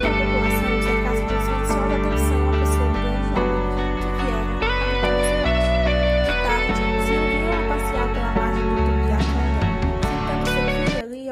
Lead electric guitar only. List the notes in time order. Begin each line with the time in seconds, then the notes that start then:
0.05 A4
4.62 B4
5.04 D5
5.45 E5
5.87 D5
6.29 B4
6.49 A4
10.47 B4
10.68 C#5
10.88 D5